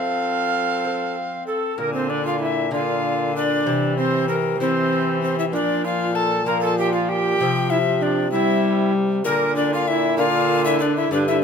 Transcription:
Already playing: lute F3, bassoon F3, viola C4, recorder A4 F5
0.84 lute C4 A4 C5
1.47 recorder A4
1.78 lute A#2, bassoon A#2, viola D3, recorder A#4
1.94 recorder C4 C5
2.10 recorder D4 D5
2.25 recorder F4 F5
2.39 recorder E4
2.43 recorder E5
2.71 viola D3, lute A#3 D4, recorder F4 F5
3.35 recorder D4 D5
3.65 bassoon C3, lute C3, viola E3
3.98 recorder C4 C5
4.29 recorder A#4
4.58 viola E3, lute C4 E4, recorder C4 C5
5.22 recorder C4 C5
5.38 recorder E4 E5
5.52 bassoon A#2, lute A#2, viola F3, recorder D4 D5
5.85 recorder F4 F5
6.14 recorder A4 A5
6.46 viola F3, lute A#3 F4, recorder A#4 A#5
6.61 recorder A4 A5
6.78 recorder G4 G5
6.93 recorder F4 F5
7.09 recorder G4 G5
7.39 lute C3 F3 C4, bassoon C3, viola F3
7.70 recorder E4 E5
8.00 recorder D4 D5
8.31 viola G3, lute C4, recorder E4 E5
8.36 lute G4
9.24 bassoon A#2, lute A#2, viola D3, recorder A#4
9.56 recorder D4 D5
9.73 recorder F4 F5
9.88 recorder E4 E5
10.18 viola D3, lute A#3 D4, recorder F4 F5
10.66 recorder E4 E5
10.80 recorder D4 D5
10.97 recorder E4 E5
11.11 lute G2, bassoon G2, viola D3, recorder D4 D5
11.28 recorder E4 E5

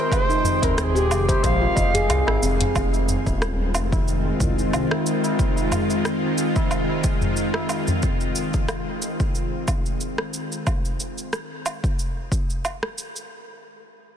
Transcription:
Already playing: synth drone D#3 G#3 C4 G5, handpan C5
0.00 native american-style wooden flute A#4
0.12 native american-style wooden flute C5, kick, closed hi-hat, cabasa, low woodblock
0.29 handpan D#4, tabla na, cabasa
0.44 tabla ge, cabasa
0.62 analog synth bass D#1, handpan C4, native american-style wooden flute A#4, kick, closed hi-hat, tabla na, tabla tin, cabasa
0.78 native american-style wooden flute A#4, cross-stick, closed hi-hat, cabasa
0.82 native american-style wooden flute G#4
0.95 handpan G4, cabasa
1.10 analog synth bass F1, cabasa, low woodblock
1.28 native american-style wooden flute G4, handpan C5, kick, closed hi-hat, tabla na, cabasa
1.44 analog synth bass A#1, native american-style wooden flute F5, kick, closed hi-hat, cabasa
1.61 handpan F4, tabla na
1.76 analog synth bass F1, handpan D#5, kick, tabla tin, cabasa
1.94 handpan G#4, closed hi-hat, tabla ge, cabasa
2.09 analog synth bass C2, handpan G#4, closed hi-hat, cabasa, low woodblock
2.26 analog synth bass G#1, cross-stick, tabla na, tabla tin
2.41 analog synth bass F1, handpan C4, tabla tin, cabasa
2.60 closed hi-hat, tabla ge, cabasa
2.75 analog synth bass F1, synth drone D#3 G#3 C4 F4, kick, cabasa, low woodblock
2.93 tabla na, cabasa
3.09 tabla ge, cabasa
3.26 analog synth bass D#1, kick, tabla tin, cabasa
3.42 cross-stick, cabasa
3.75 analog synth bass F1, cabasa, low woodblock
3.92 kick, tabla na, cabasa
4.08 cabasa
4.40 analog synth bass C2, kick, tabla ge, cabasa
4.59 cabasa
4.73 analog synth bass C2, cabasa, low woodblock
4.91 cross-stick, tabla na, tabla tin
5.06 cabasa
5.24 tabla na, cabasa
5.39 kick, cabasa
5.56 tabla na, cabasa
5.72 tabla ge, cabasa, low woodblock
5.90 tabla tin, cabasa
6.05 cross-stick, cabasa
6.38 cabasa
6.56 kick, tabla na, cabasa
6.71 cabasa, low woodblock
6.89 tabla na
7.04 kick, tabla tin, cabasa
7.21 tabla ge, cabasa
7.37 cabasa
7.54 cross-stick, tabla na, tabla tin
7.69 tabla tin, cabasa, low woodblock
7.87 tabla ge, cabasa
8.03 kick, cabasa
8.21 cabasa
8.36 cabasa
8.54 kick, cabasa
8.69 cross-stick, cabasa, low woodblock
9.02 cabasa
9.20 kick, cabasa
9.35 cabasa
9.68 kick, cabasa, low woodblock
9.86 cabasa
10.01 cabasa
10.18 cross-stick
10.34 cabasa
10.52 cabasa
10.67 kick, cabasa, low woodblock
10.85 cabasa
11.00 cabasa
11.18 cabasa
11.33 cross-stick, cabasa
11.66 cabasa, low woodblock
11.84 kick, cabasa
11.99 cabasa
12.32 kick, cabasa
12.50 cabasa
12.65 cabasa, low woodblock
12.83 cross-stick
12.98 cabasa
13.16 cabasa

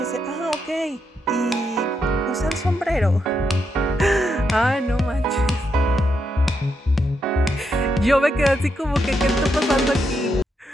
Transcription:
Already playing: grand piano F#3 C#4 D#4 B4
0.53 finger snap
1.27 grand piano F#3 C#4 D#4 B4 B5
1.52 grand piano G#5, finger snap
1.77 grand piano F#3 C#4 D#4 B4 F#5
2.01 sub bass F#1, grand piano G#3 C#4 F#4 A#4
2.40 sub bass F#1
2.51 sub bass F#2, finger snap
2.64 sub bass F#2
2.89 sub bass F#1
3.01 sub bass F#2
3.25 grand piano G#3 C#4 F#4 C#5
3.39 sub bass F#1
3.51 sub bass F#2, finger snap
3.75 sub bass F#1, grand piano G#3 C#4 F#4 A#4
3.88 sub bass F#1
4.00 sub bass G#1, grand piano G#3 B3 D#4 B4, kick
4.38 sub bass G#1
4.49 sub bass G#2, finger snap, kick
4.63 sub bass G#2
4.75 grand piano C#5
4.88 sub bass G#1
4.99 grand piano D#5, kick
5.12 sub bass B1
5.24 grand piano G#3 B3 D#4 B4 G#5
5.37 sub bass B1
5.49 finger snap, kick
5.62 sub bass G#1
5.74 sub bass C#2, grand piano G#3 C#4 E4 B4 B5
5.87 sub bass B1
5.98 sub bass C#2, kick
6.36 sub bass C#2
6.48 sub bass C#3, finger snap, kick
6.61 sub bass C#3
6.86 sub bass C#2
6.98 sub bass C#3, kick
7.22 grand piano G#3 C#4 E4 F#4
7.36 sub bass C#2
7.47 sub bass C#3, finger snap, kick
7.72 sub bass F#1, grand piano A#3 C#4 F#4 C#5
7.85 sub bass E1
7.97 sub bass F#1, kick
8.35 sub bass F#1
8.46 sub bass F#2, finger snap, kick
8.59 sub bass F#2
8.84 sub bass F#1
8.96 kick, snare
9.04 snare
9.09 sub bass G#1, snare
9.20 sub bass G#1, grand piano A#3 C#4 F#4 C#5, snare
9.29 snare
9.34 sub bass F#1, snare
9.46 sub bass A#1, kick, snare
9.54 snare
9.62 snare
9.70 sub bass E1, grand piano A#3 C#4 F#4 C#5, snare
9.79 snare
9.87 snare
9.95 sub bass F#1, french horn section C#3 F#3 G#3 A#3 F#4, grand piano G#3 C#4 A#4, kick, snare, crash, riser
10.33 sub bass F#1

